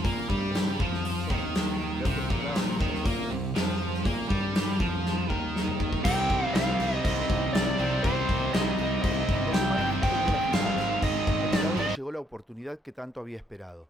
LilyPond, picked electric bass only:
\new Staff \with { instrumentName = "Picked electric bass" } { \clef bass \time 4/4 \key c \minor \tempo 4 = 120 bes,8 g,4 f,4 ees,4. | c,8 bes,,4 ees,8 bes,8 c,8 f,4 | bes,8 g,4 f,4 ees,4. | c,4 c,8 c,8 c,8 c,8 c,8 c,8 |
c,8 c,8 c,8 c,8 c,8 g,,8 c,8 g,,8 | aes,,4 aes,,8 aes,,8 aes,,8 aes,,8 aes,,8 aes,,8 | }